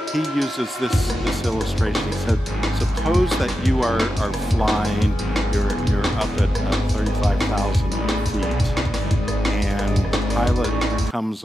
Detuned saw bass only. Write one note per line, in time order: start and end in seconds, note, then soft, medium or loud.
0.93 1.77 F#1 loud
1.78 2.28 F#1 loud
2.46 2.96 G#1 loud
2.97 3.64 A1 medium
3.65 4.49 F#1 loud
4.51 5.00 F#1 loud
5.19 5.69 G#1 loud
5.70 6.37 E1 loud
6.38 7.22 G#1 loud
7.23 7.73 G#1 loud
7.92 8.41 A1 loud
8.43 9.10 B1 loud
9.11 9.95 G#1 loud
9.96 10.46 G#1 loud
10.64 11.11 A1 loud